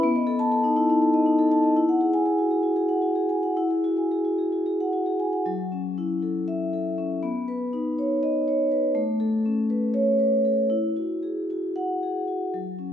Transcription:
0.03 1.72 B3 loud
0.16 0.35 D#5 medium
0.27 0.47 A4 medium
0.39 0.59 A5 medium
0.52 0.72 A4 medium
0.64 0.84 D#4 medium
0.76 0.89 E4 medium
0.90 1.09 D#4 medium
1.02 1.21 A4 medium
1.14 1.33 D#5 medium
1.26 1.46 D#4 medium
1.39 1.58 A4 medium
1.52 1.71 A5 medium
1.63 1.75 D#5 medium
1.76 3.53 E4 medium
1.89 2.08 F#5 medium
2.01 2.21 G#4 medium
2.14 2.33 G#5 medium
2.26 2.46 G#4 medium
2.38 2.59 F#4 medium
2.51 2.64 G#4 medium
2.63 2.84 F#4 medium
2.76 2.97 G#4 medium
2.89 3.10 F#5 medium
3.02 3.24 F#4 medium
3.15 3.37 G#4 medium
3.29 3.51 G#5 medium
3.43 3.65 F#5 medium
3.57 5.43 E4 medium
3.71 3.92 G#4 soft
3.84 4.06 F#4 medium
3.97 4.19 G#5 medium
4.11 4.33 G#4 medium
4.25 4.47 F#4 medium
4.38 4.52 G#4 soft
4.52 4.74 F#4 soft
4.66 4.88 G#4 medium
4.80 5.02 F#5 medium
4.93 5.15 F#4 medium
5.06 5.28 G#4 medium
5.20 5.41 G#5 medium
5.33 5.46 F#5 medium
5.46 7.19 F#3 medium
5.72 6.13 C#4 soft
5.98 6.39 E4 medium
6.22 6.63 A4 medium
6.48 6.88 E5 medium
6.73 7.13 A4 soft
6.98 7.23 C#4 medium
7.23 8.92 B3 medium
7.48 7.88 B4 medium
7.73 8.13 D#4 medium
7.99 8.38 C#5 medium
8.23 8.62 D#5 medium
8.48 8.87 C#5 medium
8.72 8.96 B4 medium
8.95 10.67 A3 medium
9.20 9.60 A4 medium
9.46 9.85 C#4 medium
9.70 10.10 B4 medium
9.94 10.35 C#5 medium
10.19 10.61 B4 soft
10.45 10.71 A4 medium
10.70 12.48 E4 medium
10.96 11.39 F#4 soft
11.23 11.65 G#4 soft
11.50 11.92 F#4 soft
11.76 12.17 F#5 medium
12.03 12.43 G#4 soft
12.28 12.53 F#4 soft
12.54 12.93 F#3 medium
12.79 12.93 C#4 soft

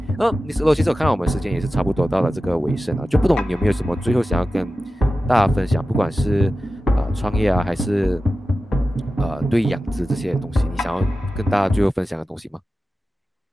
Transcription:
0.09 taiko low-mid medium
0.09 taiko high soft
0.21 taiko high soft
0.32 taiko low-mid medium
0.32 taiko high medium
0.44 taiko high soft
0.56 taiko medium
0.56 taiko high soft
0.67 taiko high soft
0.79 taiko low-mid medium
0.79 taiko high medium
0.91 taiko high soft
1.03 taiko low-mid medium
1.03 taiko high soft
1.14 taiko high soft
1.26 taiko medium
1.26 taiko mid medium
1.26 taiko high medium
1.51 taiko mid medium
1.51 taiko high soft
1.63 taiko mid medium
1.74 taiko medium
1.74 taiko mid medium
1.74 taiko high medium
1.86 taiko high soft
1.97 taiko mid medium
1.97 taiko high soft
2.09 taiko high soft
2.20 taiko mid medium
2.20 taiko high medium
2.32 taiko high soft
2.44 taiko medium
2.44 taiko high medium
2.56 taiko high soft
2.68 taiko mid medium
2.68 taiko high medium
2.80 taiko high soft
2.92 taiko mid medium
2.92 taiko high medium
3.03 taiko high soft
3.15 taiko medium
3.15 taiko low-mid medium
3.15 taiko high medium
3.27 taiko high soft
3.38 taiko rim medium
3.38 taiko high medium
3.62 taiko medium
3.62 taiko low-mid medium
3.62 taiko high medium
3.85 taiko low-mid medium
3.85 taiko high medium
3.96 taiko low-mid medium
3.96 taiko high soft
4.08 taiko low-mid medium
4.08 taiko high medium
4.20 taiko high soft
4.31 taiko medium
4.31 taiko low-mid medium
4.31 taiko high medium
4.43 taiko high soft
4.55 taiko high medium
4.66 taiko high soft
4.78 taiko high soft
4.90 taiko high soft
5.01 taiko medium
5.01 taiko low-mid medium
5.01 taiko mid medium
5.01 taiko high medium
5.13 taiko high soft
5.25 taiko low-mid medium
5.25 taiko mid medium
5.37 taiko low-mid medium
5.37 taiko mid medium
5.37 taiko high soft
5.48 taiko medium
5.48 taiko low-mid medium
5.48 taiko mid medium
5.48 taiko high medium
5.60 taiko high soft
5.71 taiko low-mid loud
5.71 taiko mid loud
5.71 taiko high medium
5.83 taiko high soft
5.94 taiko low-mid medium
5.94 taiko mid medium
5.94 taiko high medium
6.06 taiko high soft
6.17 taiko medium
6.17 taiko low-mid medium
6.17 taiko mid medium
6.17 taiko high soft
6.29 taiko low-mid medium
6.29 taiko mid medium
6.29 taiko high soft
6.40 taiko low-mid medium
6.40 taiko mid medium
6.40 taiko high medium
6.52 taiko high soft
6.63 taiko high soft
6.76 taiko high soft
6.87 taiko loud
6.87 taiko low-mid medium
6.87 taiko high medium
6.98 taiko high soft
7.10 taiko low-mid medium
7.10 taiko high soft
7.22 taiko low-mid medium
7.33 taiko medium
7.33 taiko low-mid medium
7.33 taiko high medium
7.44 taiko high soft
7.56 taiko low-mid medium
7.56 taiko high medium
7.68 taiko high soft
7.79 taiko low-mid loud
7.79 taiko high medium
7.91 taiko high soft
8.02 taiko medium
8.02 taiko high medium
8.14 taiko high soft
8.25 taiko low-mid medium
8.25 taiko high medium
8.49 taiko low-mid medium
8.49 taiko high medium
8.61 taiko high soft
8.72 taiko medium
8.72 taiko mid loud
8.72 taiko high medium
8.84 taiko high soft
8.95 taiko mid medium
8.95 taiko high soft
9.07 taiko mid medium
9.17 taiko medium
9.17 taiko mid loud
9.17 taiko high medium
9.30 taiko high soft
9.41 taiko mid loud
9.41 taiko high medium
9.53 taiko high soft
9.65 taiko mid loud
9.65 taiko high medium
9.76 taiko high soft
9.87 taiko medium
9.87 taiko high medium
9.99 taiko high soft
10.10 taiko mid medium
10.10 taiko high medium
10.33 taiko mid loud
10.33 taiko high medium
10.45 taiko high soft
10.56 taiko loud
10.56 taiko low-mid medium
10.56 taiko high medium
10.67 taiko high soft
10.78 taiko rim medium
10.78 taiko high soft
11.01 taiko medium
11.01 taiko low-mid medium
11.01 taiko high medium
11.24 taiko low-mid medium
11.35 taiko low-mid medium
11.35 taiko high soft
11.47 taiko low-mid loud
11.47 taiko high medium
11.70 taiko medium
11.70 taiko low-mid loud
11.70 taiko high medium
11.82 taiko high soft

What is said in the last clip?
呃，你是，其实我看到我们时间也是差不多到了这个尾声啊，就不懂你有没有什么最后想要跟大家分享，不管是呃创业啊，还是呃对养殖这些东西，你想要跟大家最后分享的东西吗？